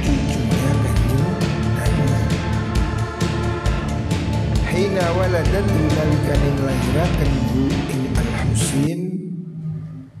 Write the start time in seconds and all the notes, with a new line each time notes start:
0.05 D1 D2 A2 D3 F3 A3 D4 F4 A4 D5 F5, kick, crash, shaker
0.10 A3
0.17 D1 D2 A2, shaker
0.28 A4 D5 F5, ride, shaker
0.39 D1 D2 A2
0.49 F1 F2 C3 A3 F#4, snare, ride, shaker
0.53 D4 F4 G4 A4
0.62 D1 D2 A2
0.74 D4 F4 G4 A4, ride, shaker
0.84 D1 D2 A2, shaker
0.96 G#1 G#2 D#3 A3 D4 F4 G4 A4, kick, ride, shaker
1.07 D1 D2 A2
1.17 D3 F3 A3 F4 A4, muted distorted electric guitar stroke, muted overdriven electric guitar stroke, ride, shaker
1.31 shaker
1.41 D1 D2 A2 A3 D4 F4 A4, snare, ride, shaker
1.53 D1 D2 A2, shaker
1.63 D4 F4 A4 D5 F5, ride, shaker
1.75 muted fingered electric bass stroke, muted overdriven electric guitar stroke, muted distorted electric guitar stroke
1.85 D1 D2 D3 F3 A3 D4 F4 A4 D5 F5, kick, ride, shaker
1.89 A2 A4 C5
1.97 D1 D2 A2
2.07 A4 C5 D5 F5, ride, shaker
2.20 D1 D2 A2
2.30 F1 F2 C3 A3 D4 F4 A4 C5, snare, ride, shaker
2.42 D1 D2 A2
2.53 D4 F4 A4, snare, ride, shaker
2.64 D1 D2 A2, shaker
2.74 G#1 G#2 D#3 A3 D4 F4 A4, kick, ride, shaker
2.87 D1 D2 A2
2.98 muted overdriven electric guitar stroke, muted distorted electric guitar stroke, ride, shaker
3.09 shaker
3.19 D1 D2 A2 A3 D4 F4 A4, snare, ride, shaker
3.31 D1 D2 A2, shaker
3.42 D4 F4 A4 D5 F5, ride, shaker
3.54 muted distorted electric guitar stroke, muted overdriven electric guitar stroke
3.64 D1 D2 A2 D3 A3 D4 F4 A4 D5 F5, kick, ride, shaker
3.77 D1 D2 A2, shaker
3.87 A4 D5 F5, ride, shaker
4.00 D1 D2 A2
4.09 F1 F2 C3 A3 D4 F4 A4, snare, ride, shaker
4.22 D1 D2 A2
4.32 D3 F3 A3 D4 F4 A4, snare, ride, shaker
4.44 D1 D2 A2
4.55 G#1 G#2 D#3 A3 D4 F4 A4, kick, ride, shaker
4.67 D1 D2 A2
4.75 C#5, muted distorted electric guitar stroke, muted fingered electric bass stroke, ride, shaker
4.80 D5, muted overdriven electric guitar stroke
4.90 shaker
5.00 D1 D2 A2 A3 D4 F4 A4 C5, snare, ride, shaker
5.12 D1 D2 A2, shaker
5.22 D4 F4 A4 D5 F5, ride, shaker
5.34 muted fingered electric bass stroke, muted overdriven electric guitar stroke, muted distorted electric guitar stroke
5.45 D1 D2 A2 D3 A3 D4 F4 A4 D5 F5, kick, ride, shaker
5.49 G4
5.56 D1 D2 A2, shaker
5.66 D3 F3 A3 A4 D5 F5, ride, shaker
5.78 D1 D2 A2, shaker
5.89 F1 F2 C3 A3 D4 F4 A4 C5, snare, ride, shaker
6.01 D1 D2 A2, shaker
6.12 D4 F4 A4, ride, shaker
6.22 D1 D2 A2
6.33 G#1 G#2 D3 D#3 F3 A3 D4 F4 G4 A4, kick, ride, shaker
6.46 D1 D2 A2, shaker
6.56 F4, muted distorted electric guitar stroke, muted fingered electric bass stroke, muted overdriven electric guitar stroke, ride
6.68 C2 C3 G3 C4
6.79 A3 D4 F4 A4, snare, shaker
6.91 D1 D2 A2, mid tom, shaker
7.01 C2 C3 G3 C4 D4 F4 A4 D5 F5, snare, shaker
7.14 kick
7.24 D1 D2 A2 D3 A3 D4 F4 A4 D5 F5, kick, crash
7.36 D1 D2 A2
7.47 D1 D2 A2 D4 F4 A4, ride
7.70 G1 G2 D3 A3 D4 F4 A4, snare, ride
7.81 muted distorted electric guitar stroke, muted overdriven electric guitar stroke
7.91 D4 F4 A4 D5 F5, ride
8.04 D1 D2 A2
8.15 D1 D2 A2 D3 A3 D4 F4 A4, kick, ride
8.38 D1 D2 A2 D4 F4 A4, ride
8.59 D2 D3 A3 D4 F4 A4, snare, ride
8.70 D1 D2 A2 A4 D5 F5
8.83 ride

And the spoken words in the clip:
cucunya kanjeng Nabi. Hina waladat nalikane nglahiraken hu ing Al Husain